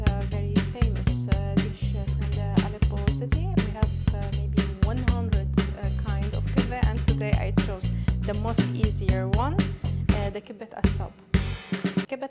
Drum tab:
CC |----------------|----------------|----------------|----------------|
HH |x-x-x-x-x-x-x-o-|x-x-x-x-x-x-x-o-|x-x-x-x-x-x-x-o-|x-x-x-x-x-x-x-x-|
SD |-o--o--o----o---|-o--o--o----o---|-o--o--o----o---|-o-oo--o----o---|
BD |o-----o-o-o-----|------o-o-o---o-|o-----o-o-o-----|------o-o-o-----|

CC |----------------|x---------x-----|
HH |x-x-x-x-x-x-x-x-|----------------|
SD |-o-oo-------o---|o-----o---o--ooo|
BD |o-----o-o-o-----|o-----o---o-----|